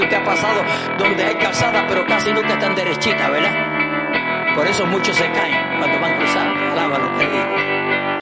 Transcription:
<<
  \new Staff \with { instrumentName = "Clean electric guitar" } { \time 6/8 \key d \lydian \tempo 4. = 58 <e gis b e'>8 <gis b e'>4 <e gis b e'>8 <e gis b e'>8 <gis b e'>8 | <d a d' e'>8 <a d' e'>4 <d a d' e'>8 <d a d' e'>8 <a d' e'>8 | <e gis b e'>8 <gis b e'>4 <e gis b e'>8 <e gis b e'>8 <gis b e'>8 | <g, d g b d'>8 <g b d'>4 <g, d g b d'>8 <d g b d'>8 <g b d'>8 | }
  \new Staff \with { instrumentName = "Fingered electric bass" } { \clef bass \time 6/8 \key d \lydian e,,8 e,,8 e,,4 e,,4 | d,8 d,8 d,4 dis,4 | e,,8 e,,8 e,,4 fis,,4 | g,,8 g,,8 g,,4 g,,4 | }
>>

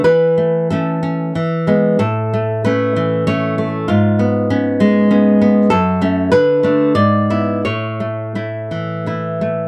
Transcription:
\new Staff \with { instrumentName = "Nylon-string guitar" } { \time 3/4 \key a \major \tempo 4 = 93 << { b'4 a'4 r4 | a'4 b'4 cis''4 | eis'2~ eis'8 r8 | a'4 b'4 d''4 |
cis''2 r4 | } \\ { e8 a8 <a cis'>8 cis'8 e8 <gis b>8 | a,8 a8 <a cis'>8 e8 <a cis'>8 a8 | gis,8 b8 <b cis'>8 gis8 <b cis'>8 b8 | fis,8 <a cis'>8 d8 <a d'>8 gis,8 <b e'>8 |
a,8 a8 <a e'>8 e8 <a e'>8 a8 | } >> }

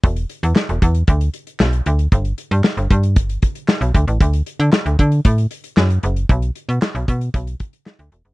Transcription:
<<
  \new Staff \with { instrumentName = "FM bass" } { \clef bass \time 4/4 \key e \minor \tempo 4 = 115 e,,8 r16 e,16 r16 e,,16 e,8 d,8 r8 b,,8 d,8 | g,,8 r16 g,16 r16 g,,16 g,8 g,,8 r8. b,,16 d,16 a,,16 | d,8 r16 d16 r16 d,16 d8 a,8 r8 fis,8 fis,,8 | b,,8 r16 b,16 r16 b,,16 b,8 b,,8 r8. d,16 e,,16 fis,,16 | }
  \new DrumStaff \with { instrumentName = "Drums" } \drummode { \time 4/4 <hh bd>16 hh16 hh16 hh16 <hc sn>16 hh16 <hh bd>16 hh16 <hh bd>16 hh16 hh16 hh16 <hc sn>16 hh16 hh16 hh16 | <hh bd>16 hh16 hh16 hh16 <hc sn>16 hh16 <hh bd>16 hh16 <hh bd>16 hh16 <hh bd>16 hh16 <hc sn>16 hh16 <hh bd>16 hh16 | <hh bd>16 hh16 hh16 hh16 <hc sn>16 hh16 <hh bd>16 hh16 <hh bd>16 hh16 hh16 hh16 <hc sn>16 hh16 hh16 hh16 | <hh bd>16 hh16 hh16 hh16 <hc sn>16 hh16 <hh bd>16 hh16 <hh bd>16 hh16 <hh bd>16 hh16 <hc sn>16 hh16 hh16 hh16 | }
>>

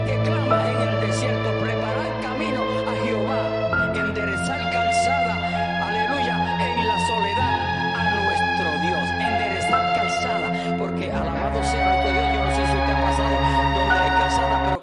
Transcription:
<<
  \new Staff \with { instrumentName = "Grand piano" } { \time 4/4 \key f \major \tempo 4 = 65 r8 <e'' e'''>2. r8 | f'''2. r4 | r2 r8 e'''4.~ | e'''4. r4. <fis'' fis'''>4 | }
  \new Staff \with { instrumentName = "Violin section" } { \time 4/4 \key f \major d''2 c''4. e''8 | r8 f''4. aes''4 bes''4 | aes''2 f''4. r8 | r8 fis''4 gis''8 bes''2 | }
  \new Staff \with { instrumentName = "Cello section" } { \clef bass \time 4/4 \key f \major a,1 | f,1 | f,1 | cis1 | }
  \new Staff \with { instrumentName = "Double bass section" } { \clef bass \time 4/4 \key f \major a,,4 r2. | f,,4 r2. | f,,4 r2. | cis,4 r2. | }
  \new Staff \with { instrumentName = "Sub bass" } { \clef bass \time 4/4 \key f \major a,,1 | f,,1 | f,,1 | cis,1 | }
>>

